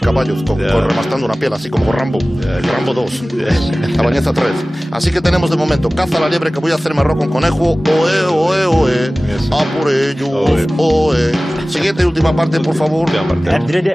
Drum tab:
HH |xxxxxxxxxxxxxxxx|xxxxxxxxxxxxxxxx|xxxxxxxxxxxxxxxx|xxxxxxxxxxxxxxxx|
SD |----o---o---o---|----o-------o---|----o---o---o---|----o-------o---|
BD |o-------o-------|o------oo-------|o-------o-------|o------oo-------|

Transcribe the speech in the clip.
caballos, con, Ya, con remastando una piel, así como con Rambo. ya. Rambo 2, la bañeza 3. Así que tenemos de momento, caza la liebre que voy a hacerme arroz con conejo, oe, oe, oe, a por ellos, oe. Siguiente y última parte, por favor. Última parte. әбдіреде